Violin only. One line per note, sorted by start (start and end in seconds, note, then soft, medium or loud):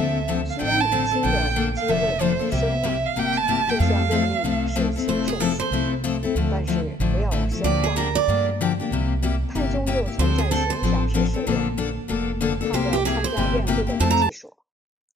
0.00 0.30 E5 medium
0.50 0.61 F5 medium
0.62 0.82 G5 loud
0.80 1.12 A5 medium
1.25 1.54 G5 medium
1.77 1.91 F5 medium
1.90 2.23 E5 loud
2.21 2.53 C5 medium
2.53 3.07 E5 medium
3.06 3.21 F5 medium
3.19 3.39 G5 medium
3.37 3.71 A5 loud
3.70 3.81 G5 medium
3.82 4.73 F5 medium